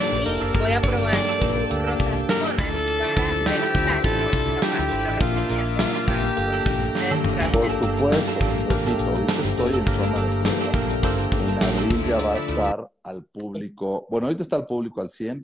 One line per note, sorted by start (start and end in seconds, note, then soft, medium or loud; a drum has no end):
0.00 0.55 G2 medium
0.00 0.14 A#3 medium
0.00 0.25 A#3 loud
0.00 0.12 D4 medium
0.00 0.26 D4 medium
0.00 0.26 G4 medium
0.00 0.11 A4 medium
0.00 0.26 A4 loud
0.00 2.61 C5 loud
0.00 0.22 D5 loud
0.00 2.55 G5 medium
0.00 2.55 A5 medium
0.12 0.22 A#1 medium
0.12 muted clean electric guitar stroke soft
0.25 0.37 F1 medium
0.25 0.52 A#3 medium
0.25 0.52 D4 medium
0.25 0.52 G4 medium
0.25 0.52 A4 medium
0.25 0.53 A#4 medium
0.25 muted clean electric guitar stroke soft
0.25 open hi-hat medium
0.40 0.51 F#1 medium
0.40 0.53 A#3 medium
0.40 0.54 D4 medium
0.40 0.53 A4 medium
0.54 0.76 G1 loud
0.54 1.38 G2 medium
0.54 0.81 A#3 loud
0.54 0.81 D4 medium
0.54 0.81 G4 medium
0.54 0.68 A#4 loud
0.54 0.81 A#4 loud
0.54 kick loud
0.54 closed hi-hat medium
0.70 0.82 A#3 medium
0.70 0.83 D4 medium
0.70 0.83 A4 medium
0.83 1.18 G1 loud
0.83 1.10 A#3 medium
0.83 0.98 A#3 medium
0.83 1.10 D4 medium
0.83 0.99 D4 medium
0.83 1.10 G4 medium
0.83 1.10 A4 medium
0.83 0.98 A4 medium
0.83 1.99 D5 loud
0.83 kick medium
0.83 closed hi-hat medium
1.00 muted clean electric guitar stroke soft
1.12 1.39 A#3 medium
1.12 1.39 D4 medium
1.12 1.39 G4 medium
1.12 1.40 A4 medium
1.12 muted clean electric guitar stroke soft
1.12 snare loud
1.12 closed hi-hat medium
1.12 tambourine medium
1.28 1.40 A#3 medium
1.28 1.41 D4 medium
1.28 1.42 A4 medium
1.41 1.64 A#1 medium
1.41 1.68 A#3 medium
1.41 1.57 A#3 medium
1.41 1.68 D4 medium
1.41 1.57 D4 medium
1.41 1.68 G4 medium
1.41 1.69 A4 medium
1.41 1.57 A4 medium
1.41 kick medium
1.41 closed hi-hat medium
1.58 muted clean electric guitar stroke soft
1.70 1.93 D2 loud
1.70 1.97 A#3 loud
1.70 1.97 D4 loud
1.70 1.97 G4 loud
1.70 1.98 A4 loud
1.70 muted clean electric guitar stroke soft
1.70 closed hi-hat medium
1.87 1.99 A#3 medium
1.87 1.99 D4 medium
1.87 2.00 A4 medium
1.99 2.22 C2 medium
1.99 2.26 A#3 loud
1.99 2.27 D4 medium
1.99 2.27 G4 medium
1.99 2.27 A4 loud
1.99 muted clean electric guitar stroke soft
1.99 kick medium
1.99 closed hi-hat medium
2.16 muted clean electric guitar stroke soft
2.28 2.55 A#3 medium
2.28 2.56 D4 medium
2.28 2.56 G4 medium
2.28 2.56 A4 medium
2.28 2.43 A#4 loud
2.28 muted clean electric guitar stroke soft
2.28 snare loud
2.28 closed hi-hat loud
2.28 tambourine medium
2.45 2.59 A#3 medium
2.45 2.59 D4 medium
2.45 2.61 A4 medium
2.58 3.02 D2 loud
2.58 3.42 D3 medium
2.58 3.11 D4 medium
2.58 3.11 E4 medium
2.58 3.12 F4 medium
2.58 3.48 A4 loud
2.58 3.12 A4 medium
2.58 5.18 D5 medium
2.58 6.33 E5 medium
2.58 5.18 E6 medium
2.58 muted clean electric guitar stroke soft
2.58 kick loud
2.58 open hi-hat medium
2.75 muted clean electric guitar stroke soft
2.88 muted clean electric guitar stroke soft
2.88 closed hi-hat medium
3.03 3.16 F3 medium
3.03 3.16 A3 medium
3.03 3.17 E4 medium
3.16 3.51 D2 medium
3.16 3.32 F3 medium
3.16 3.32 A3 medium
3.16 3.43 D4 medium
3.16 3.43 E4 medium
3.16 3.31 E4 medium
3.16 3.43 F4 medium
3.16 3.44 C5 medium
3.16 kick medium
3.16 closed hi-hat medium
3.33 muted clean electric guitar stroke soft
3.45 3.72 D4 medium
3.45 3.72 E4 medium
3.45 3.73 F4 medium
3.45 4.04 G4 loud
3.45 3.73 A4 medium
3.45 muted clean electric guitar stroke soft
3.45 snare loud
3.45 closed hi-hat medium
3.45 tambourine medium
3.62 3.74 F3 medium
3.62 3.74 A3 medium
3.62 3.75 E4 medium
3.74 3.97 D2 loud
3.74 3.90 F3 medium
3.74 3.90 A3 medium
3.74 4.01 D4 medium
3.74 4.01 E4 medium
3.74 3.90 E4 medium
3.74 4.02 F4 medium
3.74 4.02 C5 medium
3.74 kick medium
3.74 closed hi-hat medium
3.91 muted clean electric guitar stroke medium
4.03 4.26 A1 loud
4.03 4.30 D4 loud
4.03 4.31 E4 medium
4.03 4.31 F4 medium
4.03 4.31 G4 loud
4.03 4.64 A4 loud
4.03 muted clean electric guitar stroke soft
4.03 kick medium
4.03 closed hi-hat medium
4.20 4.32 F3 medium
4.20 4.33 A3 medium
4.20 4.33 E4 medium
4.33 4.55 C2 medium
4.33 4.59 D4 medium
4.33 4.60 E4 medium
4.33 4.60 F4 medium
4.33 4.60 A4 medium
4.33 muted clean electric guitar stroke soft
4.33 kick medium
4.33 closed hi-hat medium
4.49 muted clean electric guitar stroke medium
4.61 4.81 F3 medium
4.61 4.78 A3 medium
4.61 4.88 D4 medium
4.61 4.89 E4 medium
4.61 4.77 E4 medium
4.61 4.89 F4 medium
4.61 5.20 G4 loud
4.61 4.89 A4 medium
4.61 snare loud
4.61 closed hi-hat loud
4.61 tambourine medium
4.78 4.89 D2 medium
4.78 muted clean electric guitar stroke medium
4.90 5.04 G#1 medium
4.90 5.18 D4 medium
4.90 5.18 E4 medium
4.90 5.18 F4 medium
4.90 5.18 C5 medium
4.90 muted clean electric guitar stroke soft
4.90 open hi-hat medium
5.07 5.18 A1 medium
5.07 5.20 F3 medium
5.07 5.20 A3 medium
5.07 5.19 E4 medium
5.20 5.43 A#1 loud
5.20 6.04 A#2 medium
5.20 5.47 A#3 medium
5.20 5.47 D4 medium
5.20 5.47 F4 medium
5.20 5.75 F4 medium
5.20 6.36 A#4 medium
5.20 5.47 A#4 loud
5.20 6.36 D6 medium
5.20 muted clean electric guitar stroke soft
5.20 kick loud
5.20 closed hi-hat medium
5.36 5.48 A#3 medium
5.36 5.49 D4 medium
5.36 5.50 F4 medium
5.49 5.84 A#1 medium
5.49 5.76 A#3 medium
5.49 5.64 A#3 medium
5.49 5.76 D4 medium
5.49 5.65 D4 medium
5.49 5.76 F4 medium
5.49 5.64 F4 medium
5.49 5.76 A#4 medium
5.49 closed hi-hat medium
5.78 6.05 A#3 medium
5.78 6.05 D4 medium
5.78 6.05 F4 medium
5.78 6.10 F4 medium
5.78 6.06 A#4 medium
5.78 muted clean electric guitar stroke soft
5.78 snare loud
5.78 closed hi-hat medium
5.78 tambourine medium
5.95 6.07 A#3 medium
5.95 6.07 D4 medium
5.95 6.08 F4 medium
6.07 6.30 A#1 medium
6.07 6.34 A#3 medium
6.07 6.23 A#3 medium
6.07 6.34 D4 medium
6.07 6.23 D4 medium
6.07 6.35 F4 medium
6.07 6.23 F4 medium
6.07 7.25 G4 loud
6.07 6.35 A#4 medium
6.07 kick medium
6.07 closed hi-hat medium
6.24 muted clean electric guitar stroke medium
6.36 6.59 G1 loud
6.36 7.20 G2 medium
6.36 7.52 A3 medium
6.36 6.63 A#3 loud
6.36 6.63 D4 medium
6.36 6.64 G4 medium
6.36 6.64 A4 loud
6.36 7.52 G5 medium
6.36 7.51 A#5 medium
6.36 muted clean electric guitar stroke soft
6.36 closed hi-hat medium
6.53 6.65 A#3 medium
6.53 6.66 D4 medium
6.53 6.66 A4 medium
6.65 6.88 A#1 medium
6.65 6.92 A#3 medium
6.65 6.93 D4 medium
6.65 6.93 G4 medium
6.65 6.93 A4 medium
6.65 muted clean electric guitar stroke soft
6.65 kick medium
6.65 closed hi-hat medium
6.82 muted clean electric guitar stroke medium
6.95 7.22 A#3 medium
6.95 7.22 D4 medium
6.95 7.22 G4 medium
6.95 7.22 A4 medium
6.95 muted clean electric guitar stroke soft
6.95 snare medium
7.11 7.23 A#3 medium
7.11 7.24 D4 medium
7.11 7.24 A4 medium
7.11 high tom medium
7.24 7.46 F#1 medium
7.24 7.51 A#3 medium
7.24 7.51 D4 medium
7.24 7.51 G4 medium
7.24 7.52 A4 loud
7.24 muted clean electric guitar stroke soft
7.24 mid tom medium
7.40 muted clean electric guitar stroke medium
7.40 floor tom medium
7.53 7.76 G1 loud
7.53 8.37 G2 medium
7.53 11.87 A3 medium
7.53 7.80 A#3 loud
7.53 7.80 D4 loud
7.53 7.80 G4 loud
7.53 7.80 A4 loud
7.53 11.87 G5 medium
7.53 11.86 A#5 medium
7.53 muted clean electric guitar stroke soft
7.53 kick loud
7.53 closed hi-hat medium
7.70 7.81 A#3 medium
7.70 7.82 D4 medium
7.70 7.83 A4 medium
7.70 closed hi-hat soft
7.82 8.17 G1 medium
7.82 8.09 A#3 medium
7.82 7.97 A#3 medium
7.82 8.09 D4 medium
7.82 7.98 D4 medium
7.82 8.09 G4 medium
7.82 8.10 A4 medium
7.82 7.98 A4 medium
7.82 closed hi-hat medium
7.99 muted clean electric guitar stroke soft
7.99 closed hi-hat medium
8.11 8.38 A#3 medium
8.11 8.38 D4 medium
8.11 8.39 G4 medium
8.11 8.39 A4 loud
8.11 muted clean electric guitar stroke soft
8.11 snare loud
8.11 tambourine medium
8.28 8.40 A#3 medium
8.28 8.40 D4 medium
8.28 8.41 A4 medium
8.28 closed hi-hat soft
8.40 8.63 A1 medium
8.40 8.67 A#3 medium
8.40 8.56 A#3 medium
8.40 8.67 D4 medium
8.40 8.56 D4 medium
8.40 8.68 G4 medium
8.40 8.68 A4 loud
8.40 8.56 A4 medium
8.40 kick medium
8.40 closed hi-hat medium
8.57 muted clean electric guitar stroke soft
8.57 closed hi-hat medium
8.70 8.92 A1 loud
8.70 8.96 A#3 loud
8.70 8.97 D4 loud
8.70 8.97 G4 loud
8.70 8.97 A#4 loud
8.70 muted clean electric guitar stroke soft
8.70 kick medium
8.70 closed hi-hat medium
8.86 8.99 A#3 medium
8.86 8.99 D4 medium
8.86 9.00 A4 medium
8.86 closed hi-hat medium
8.99 9.21 A#1 medium
8.99 9.26 A#3 medium
8.99 9.26 D4 medium
8.99 9.26 G4 medium
8.99 9.26 A4 loud
8.99 muted clean electric guitar stroke soft
8.99 closed hi-hat medium
9.15 muted clean electric guitar stroke medium
9.15 closed hi-hat medium
9.28 9.55 A#3 medium
9.28 9.47 A#3 medium
9.28 9.55 D4 medium
9.28 9.44 D4 medium
9.28 9.55 G4 medium
9.28 9.43 A4 medium
9.28 9.55 C5 medium
9.28 snare loud
9.28 tambourine medium
9.44 9.54 G1 medium
9.44 muted clean electric guitar stroke soft
9.44 closed hi-hat medium
9.57 9.70 F1 medium
9.57 9.84 A#3 medium
9.57 9.84 D4 medium
9.57 9.84 G4 medium
9.57 9.85 A4 loud
9.57 muted clean electric guitar stroke soft
9.57 open hi-hat medium
9.73 9.83 F#1 medium
9.73 9.85 A#3 medium
9.73 9.86 D4 medium
9.73 9.86 A4 medium
9.73 closed hi-hat medium
9.86 10.09 G1 loud
9.86 10.70 G2 medium
9.86 10.13 A#3 loud
9.86 10.13 D4 loud
9.86 10.13 G4 loud
9.86 10.14 A#4 loud
9.86 muted clean electric guitar stroke soft
9.86 kick loud
9.86 closed hi-hat medium
10.02 10.14 A#3 medium
10.02 10.15 D4 medium
10.02 10.16 A4 medium
10.02 closed hi-hat medium
10.15 10.49 G1 medium
10.15 10.42 A#3 medium
10.15 10.30 A#3 medium
10.15 10.42 D4 medium
10.15 10.31 D4 medium
10.15 10.42 G4 medium
10.15 10.43 A4 medium
10.15 10.30 A4 medium
10.15 closed hi-hat medium
10.32 muted clean electric guitar stroke medium
10.32 closed hi-hat medium
10.45 10.71 A#3 medium
10.45 10.72 D4 medium
10.45 10.72 G4 medium
10.45 10.72 A4 loud
10.45 muted clean electric guitar stroke soft
10.45 snare loud
10.45 tambourine medium
10.61 10.73 A#3 medium
10.61 10.74 D4 medium
10.61 10.74 A4 medium
10.61 closed hi-hat soft
10.74 11.05 A#1 medium
10.74 11.01 A#3 medium
10.74 10.89 A#3 medium
10.74 11.01 D4 medium
10.74 10.89 D4 medium
10.74 11.01 G4 medium
10.74 10.89 A4 medium
10.74 11.01 A#4 medium
10.74 kick medium
10.74 closed hi-hat medium
10.90 muted clean electric guitar stroke soft
10.90 closed hi-hat medium
11.03 11.25 G1 loud
11.03 11.29 A#3 loud
11.03 11.21 A#3 medium
11.03 11.30 D4 loud
11.03 11.19 D4 medium
11.03 11.30 G4 loud
11.03 11.18 A4 loud
11.03 11.30 C5 loud
11.03 kick medium
11.03 closed hi-hat medium
11.19 muted clean electric guitar stroke soft
11.19 closed hi-hat medium
11.32 11.54 G1 medium
11.32 11.58 A#3 medium
11.32 11.59 D4 medium
11.32 11.59 G4 medium
11.32 11.59 A4 loud
11.32 muted clean electric guitar stroke soft
11.32 kick medium
11.32 closed hi-hat medium
11.48 11.60 A#3 medium
11.48 11.61 D4 medium
11.48 11.60 A4 medium
11.48 closed hi-hat soft
11.61 11.83 A#1 loud
11.61 11.88 A#3 medium
11.61 11.88 D4 medium
11.61 11.88 G4 medium
11.61 11.88 A4 medium
11.61 muted clean electric guitar stroke soft
11.61 snare loud
11.61 tambourine medium
11.77 11.91 A#3 medium
11.77 11.91 D4 medium
11.77 11.93 A4 medium
11.77 closed hi-hat medium
11.90 12.34 D2 loud
11.90 12.72 D3 medium
11.90 12.43 D4 medium
11.90 12.43 E4 medium
11.90 12.43 F4 medium
11.90 12.44 A4 loud
11.90 12.72 D5 medium
11.90 12.72 E5 medium
11.90 12.72 E6 medium
11.90 muted clean electric guitar stroke soft
11.90 kick loud
11.90 crash medium
12.07 muted clean electric guitar stroke soft
12.07 closed hi-hat medium
12.19 muted clean electric guitar stroke soft
12.19 closed hi-hat medium
12.35 12.47 F3 medium
12.35 12.48 A3 medium
12.35 12.48 E4 medium
12.35 closed hi-hat medium
12.48 12.72 D2 medium
12.48 12.63 F3 medium
12.48 12.64 A3 medium
12.48 12.72 D4 medium
12.48 12.72 E4 medium
12.48 12.63 E4 medium
12.48 12.72 F4 medium
12.48 12.72 A4 medium
12.48 closed hi-hat medium
12.64 muted clean electric guitar stroke soft
12.64 closed hi-hat medium